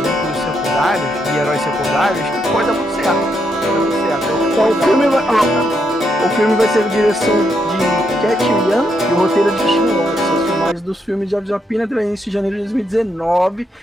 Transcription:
X:1
M:4/4
L:1/8
Q:"Swing" 1/4=201
K:D
V:1 name="Steel-string acoustic guitar"
[D,A,=CF] [A,CF] [D,A,CF] [A,CF] [D,A,CF] [A,CF] [D,A,CF] [A,CF] | [D,A,=CF] [A,CF] [D,A,CF] [A,CF] [D,A,CF] [A,CF] [D,A,CF] [A,CF] | [A,,E,G,CE] [G,CE] [E,G,CE] [G,CE] [A,,E,G,CE] [G,CE] [E,G,CE] [G,CE] | [A,,E,G,CE] [G,CE] [E,G,CE] [G,CE] [A,,E,G,CE] [G,CE] [E,G,CE] [G,CE] |
[E,,B,,E,^G,DE] [E,G,DE] [E,G,DE] [E,G,DE] [E,,B,,E,G,DE] [E,G,DE] [E,G,DE] [E,G,DE] | [D,A,=CF] [A,CF] [D,A,CF] [A,CF] [D,A,CF] [A,CF] [D,A,CF] [A,CF] | [A,,E,G,CE] [G,CE] [E,G,CE] [G,CE] [D,A,=CF] [A,CF] [D,A,CF] [A,CF] | [E,,B,,E,^G,DE] [E,G,DE] [E,G,DE] [E,G,DE] [E,,B,,E,G,DE] [E,G,DE] [E,G,DE] [E,G,DE] |
[A,,E,G,CE] [G,CE] [E,G,CE] [G,CE] [A,,E,G,CE] [G,CE] [E,G,CE] [G,CE] |]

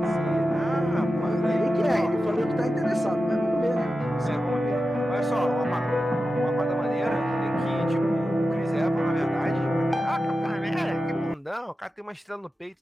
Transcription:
X:1
M:4/4
L:1/16
Q:1/4=64
K:C
V:1 name="Grand piano"
z16 | z16 | z8 z2 g6 |]
V:2 name="Grand piano" clef=bass
[D,,A,,D,F,A,A] A,, D, F, A, F, A, F, A,, A D, F, A, F, A, F, | D,, B,, D, B, D B, D B, B,, B D, B, D B, C,, G,, | C, E, G, E, G, E, G,, G C, E, G, E, G, E, G,, G |]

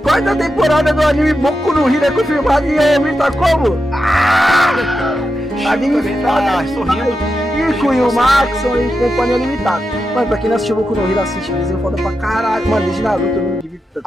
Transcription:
X:1
M:4/4
L:1/16
Q:"Swing 16ths" 1/4=88
K:Bbm
V:1 name="Cello"
D2 C4 D2 E6 D2- | D4 B,3 B,4- B, B,4 | D2 C4 D2 E6 E2- | E4 F3 E6- E z2 |
E4 z2 F2 F6 z2 |]
V:2 name="Steel-string acoustic guitar"
[B,,F,B,DF]3 [B,,F,B,F]4- [B,,F,B,F] [F,B,DF]2 [B,,F,B,DF]3 [B,,F,B,DF]3 | [B,,F,B,DF]3 [B,,F,B,DF]4- [B,,F,B,DF] [F,B,DF]2 [B,,F,B,DF]3 [B,,F,B,DF]3 | [A,B,EA]3 [A,B,EA]4- [A,B,EA] [A,B,EA]2 [A,B,EA]3 [A,B,EA]3 | [A,B,EA]3 [A,B,EA]4- [A,B,EA] [A,B,EA]2 [A,B,EA]3 [A,B,EA]3 |
[B,,F,B,DF]3 [B,,F,B,DF]4- [B,,F,B,DF] [F,B,DF]2 [B,,F,B,DF]3 [B,,F,B,DF]3 |]
V:3 name="Upright bass" clef=bass
B,,,3 D,,4- D,, F,,2 F,,2 B,,,2 B,,,2 | B,,,3 D,,4- D,, F,,2 F,,2 B,,,2 B,,,2 | A,,,3 B,,,4- B,,, E,,2 E,,2 A,,,2 A,,,2 | A,,,3 B,,,4- B,,, A,,2 A,,2 B,,, z B,,, A,,, |
B,,,3 D,,4- D,, F,,2 F,,2 B,,,2 B,,,2 |]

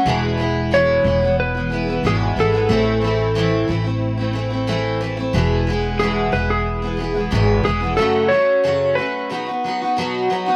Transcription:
X:1
M:4/4
L:1/16
Q:1/4=91
K:E
V:1 name="Electric slide guitar"
z4 c4 B4 G2 A2- | A6 z8 z2 | z4 G2 B G6- G G2 | A2 c4 B6 z4 |]
V:2 name="Steel-string acoustic guitar"
[E,,B,,E,G,B,E]2 [E,G,B,E]2 [E,,B,,E,G,B,E]2 [E,G,B,E] [E,G,B,E]2 [E,G,B,E] [E,G,B,E] [E,G,B,E] [E,,B,,E,G,B,E]2 [E,G,B,E] [E,G,B,E] | [A,,E,A,=CE]2 [E,A,CE]2 [A,,E,A,CE]2 [E,A,CE] [A,CE]2 [A,CE] [E,A,CE] [A,CE] [A,,E,A,CE]2 [E,CE] [A,CE] | [E,,B,,E,G,B,E]2 [E,G,B,E]2 [E,,B,,E,G,B,E]2 [E,G,B,E]3 [E,G,B,E] [E,G,B,E] [E,G,B,E] [E,,B,,E,G,B,E]2 [E,G,B,E] [E,G,B,E] | [F,,C,F,A,CF]2 [F,A,CF]2 [F,,C,F,A,CF]2 [F,A,CF]2 [B,,F,B,DF] [B,DF] [F,B,DF] [B,DF] [B,,F,B,DF]2 [F,B,DF] [B,DF] |]
V:3 name="Upright bass" clef=bass
E,,,6 E,,,6 G,,,2 G,,,2 | A,,,6 A,,,8- A,,,2 | E,,,6 E,,,6 G,,,2 E,,,2 | z16 |]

